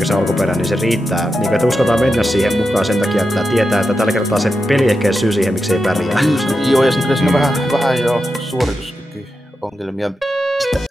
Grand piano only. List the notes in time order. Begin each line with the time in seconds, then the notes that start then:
Already playing: E4 B4
0.09 G#3 C#4 D#4
0.14 E4 C#5
1.34 D#5 G#5
1.45 B4 E5
1.61 F#4 B4
1.70 G3 C#4 D#4 F#4 B4
2.21 G#3 B3 D#4
2.27 F#4 B4
4.33 G#3 A#3 D#4
4.39 B3 F#4 G#4
5.94 G#3 C4 D#4 F#4 A4
6.05 C5
6.46 G#3 C#4 D#4
6.51 E4 B4
10.72 G#3 B3 D#4 F#4 B4